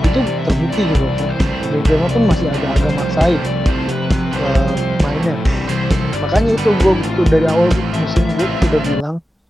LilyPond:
<<
  \new Staff \with { instrumentName = "Lead electric guitar" } { \time 4/4 \key f \lydian \tempo 4 = 133 d''8. e''8. d''8 d''8. c''16 c''8. r16 | e''8 d''4 e''8 c''8. c''8. d''8 | c''8 b'4 c''4. r4 | r8 c''8 a'8 d''8 a'8 a'8 e'8 f'8~ |
f'8 r4 e''2 d''8 | }
  \new Staff \with { instrumentName = "Distorted electric guitar" } { \time 4/4 \key f \lydian <c e a c'>4 c'8 e'8 c'8 e8 c'8 a8 | c4 c'8 f'8 c'8 f8 c'8 a8 | c4 c'8 f'8 c'8 f8 c'8 a8 | <c e g>8 <c e>8 <c e>8 <g b d'>8 <g d'>8 <g b d'>8 <g d'>8 <a, a c'>8 |
<a, a>8 <a, a>8 <a, a>8 <a, a c'>8 <a, a>8 <a, a c'>8 <a, a>8 <a, a>8 | }
  \new Staff \with { instrumentName = "Transistor combo organ" } { \time 4/4 \key f \lydian r1 | r1 | r1 | <g g'>2.~ <g g'>8 <a a'>8~ |
<a a'>1 | }
  \new Staff \with { instrumentName = "Transistor combo organ" } { \clef bass \time 4/4 \key f \lydian r1 | r1 | r1 | <c e e'>4. <b, d d'>2 <c f f'>8~ |
<c f f'>1 | }
  \new Staff \with { instrumentName = "Overdriven electric guitar" } { \clef bass \time 4/4 \key f \lydian <c e a>8 <c e>8 <c e>8 <c e a>8 <c e>8 <c e>8 <c e a>8 <c e>8 | <c f a>8 <c f>8 <c f>8 <c f a>8 <c f>8 <c f>8 <c f a>8 <c f>8 | <c f a>8 <c f>8 <c f>8 <c f a>8 <c f>8 <c f>8 <c f a>8 <c f>8 | r8 <g c' e' c''>8 <g c' e' c''>8 r4 <g b d' b'>8 <g b d' b'>8 r8 |
r8 <a c' f' c''>8 <a c' f' c''>8 r4 <a c' f' c''>8 <a c' f' c''>8 r8 | }
  \new Staff \with { instrumentName = "Picked electric bass" } { \clef bass \time 4/4 \key f \lydian c,8 c8 c8 c,8 c,4 c,8 a,8 | c,8 c,8 c,8 c,8 c,8 c,8 a,,8 c,8 | c,8 c8 c8 c,8 c,4 c,8 a,8 | c,8 c,8 c,8 g,,8 g,,4 aes,,8 a,,8 |
a,,8 a,,8 a,,8 a,,8 a,,4 a,,8 b,,8 | }
  \new DrumStaff \with { instrumentName = "Drums" } \drummode { \time 4/4 <hh bd>8 hh8 <hh bd sn>8 hh8 <hh bd>8 hh8 <hh bd sn>8 hh8 | <hh bd>8 hh8 <hh bd sn>8 hh8 <hh bd>16 sn16 hh8 <hh bd sn>8 hh8 | <hh bd>8 hh8 <hh bd sn>8 hh8 <hh bd>16 sn16 hh8 <hh bd sn>8 hh8 | <cymc bd>8 hh8 <hh bd sn>8 hh8 <hh bd>16 sn16 hh8 <hh bd sn>8 hh8 |
<hh bd>8 hh8 <hh bd sn>8 hh8 <hh bd>16 sn16 hh8 <hh bd sn>8 hh8 | }
>>